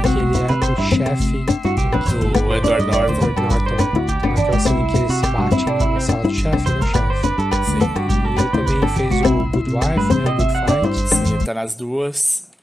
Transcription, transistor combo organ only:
X:1
M:4/4
L:1/8
Q:"Swing 16ths" 1/4=104
K:Clyd
V:1 name="Transistor combo organ"
[ec']8 | [db]8 | [ec']8 | [db]8 |
[ec']8 |]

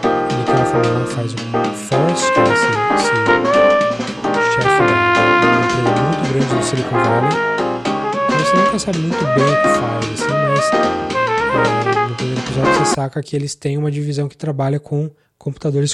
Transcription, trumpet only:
X:1
M:4/4
L:1/8
Q:"Swing" 1/4=222
K:Fdor
V:1 name="Trumpet"
z8 | z8 | c2 B2 A2 B2 | B d4 z3 |
B2 G F4- F- | F6 z2 | [K:Bbdor] z3 F B A B2 | z3 A d c d2 |
z3 B e d e2 | z3 B e d e2 | z2 c =A (3B c B _A G | A z4 c A z |]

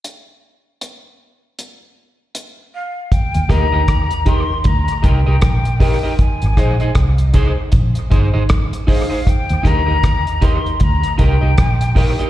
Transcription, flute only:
X:1
M:4/4
L:1/8
Q:"Swing 16ths" 1/4=78
K:Eb
V:1 name="Flute"
z6 z f | g b2 c' b g3 | a3 z4 f | g b2 c' b g3 |]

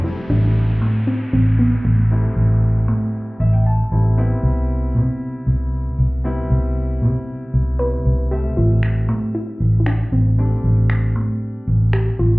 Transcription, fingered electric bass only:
X:1
M:4/4
L:1/8
Q:1/4=116
K:Am
V:1 name="Fingered electric bass" clef=bass
z A,,,2 A,,2 A,,,2 A,,,- | A,,, A,,,2 A,,2 A,,,2 A,,,- | A,,, C,,2 C,2 C,,2 C,,- | C,, C,,2 C,2 C,,2 C,,- |
C,, A,,,2 A,,2 A,,,2 A,,,- | A,,, A,,,2 A,,2 A,,,2 A,,, |]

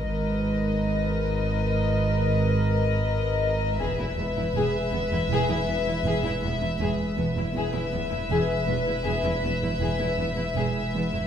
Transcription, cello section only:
X:1
M:5/4
L:1/16
Q:1/4=80
K:Em
V:1 name="Cello section" clef=bass
^G,,16- G,,4 | E,, E,, E,, E,, E,, z E,, E,, E,, E,, E,, E,, E,, E,, E,, E,, E,, z E,, E,, | E,, E,, E,, E,, E,, z E,, E,, E,, E,, E,, E,, E,, E,, E,, E,, E,, z E,, E,, |]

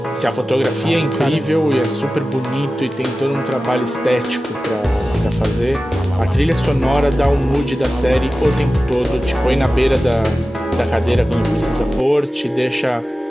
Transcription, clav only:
X:1
M:4/4
L:1/16
Q:"Swing 16ths" 1/4=100
K:Bdor
V:1 name="Clav"
[EGBc]2 z4 [EGBe] z4 [EGBc] z [EGBc] z2 | [EGBc] z4 z [EGBc]2 [EGBc] z [EGBc]2 z2 [EGBc] z | [DFAc]2 z4 [DFAd] z4 [DFAc] z [DFAc] z2 | [DFAc] z4 z [DFAc]2 [DFAc] z [DFAc]2 z2 [DFAc] z |
[EGBc]2 z4 [EGBe] z4 [EGBc] z [EGBc] z2 |]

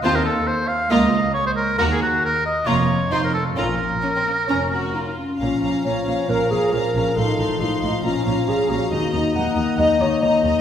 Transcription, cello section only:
X:1
M:4/4
L:1/8
Q:1/4=136
K:Bbm
V:1 name="Cello section" clef=bass
E,,2 z2 D,,2 z2 | E,,2 z2 F,,2 F,,2 | B,,2 z2 F,,2 z2 | B,, B,, B,, B,, B,, B,, B,, B,, |
=A,, A,, A,, A,, B,, B,, B,, B,, | E,, E,, E,, E,, E,, E,, E,, E,, |]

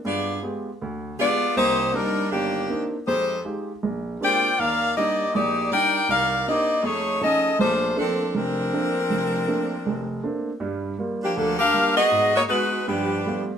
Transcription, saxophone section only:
X:1
M:4/4
L:1/8
Q:"Swing" 1/4=159
K:Bb
V:1 name="Saxophone section"
[=B,F_Ad]2 z4 [B,FAd]2 | [B,EGc]2 [G,DEB]2 [E,B,DG]3 z | [_A,EGc]2 z4 [Fcdg]2 | [EBdf]2 [B,Gde]2 [B,EGd]2 [EBdg]2 |
[EBdf]2 [B,Gde]2 [A,E^G^c]2 [^CGAe]2 | [A,DFc]2 [F,CDA]2 [F,CDB]4- | [F,CDB]6 z2 | z3 [F,B,DG] [F,B,DA] [DGBf]2 [_C_G_Ae]- |
[_C_G_Ae] [B,EG_d] [_A,EG_c]2 [F,=B,=D=G]3 z |]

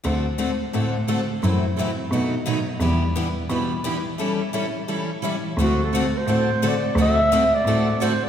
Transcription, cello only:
X:1
M:4/4
L:1/8
Q:"Swing" 1/4=174
K:Dmix
V:1 name="Cello" clef=bass
D,,4 A,,4 | F,,4 B,,4 | E,,4 B,,4 | z8 |
D,,4 A,,4 | D,,4 A,,4 |]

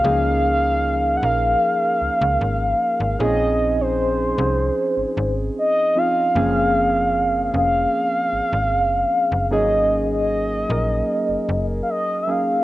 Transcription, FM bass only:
X:1
M:4/4
L:1/16
Q:1/4=76
K:Db
V:1 name="FM bass" clef=bass
D,,6 B,,,2 z2 D,, D,, A,,,2 z A,,, | B,,,6 C,,2 z A,,, A,,,2 z4 | G,,,6 F,,,2 z2 A,,, A,,, G,,,2 z G,,, | A,,,6 B,,,2 z G,,, G,,,2 z4 |]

